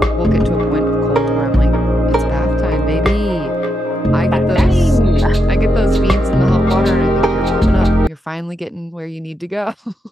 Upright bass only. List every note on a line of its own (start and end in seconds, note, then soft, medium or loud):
0.25 0.42 F1 medium
0.40 1.51 A#1 medium
1.54 3.03 A#1 medium
4.05 4.55 F1 medium
4.58 6.07 F1 medium
6.33 6.49 C2 medium
6.48 7.59 F1 medium
7.62 8.07 F1 medium